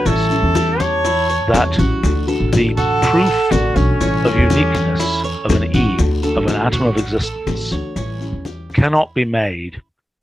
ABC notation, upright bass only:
X:1
M:4/4
L:1/16
Q:1/4=121
K:D
V:1 name="Upright bass" clef=bass
A,,,3 E,,8 z E,,2 A,,, z | D,,3 A,,,8 z A,,,2 B,,, z | A,,,3 E,,8 z E,,2 A,,, z | D,,3 A,,,8 z A,,,2 D,, z |
A,,,3 E,,8 z E,,2 A,,, z |]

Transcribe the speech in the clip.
is that the proof of uniqueness of an eme, of an atom of existence, cannot be made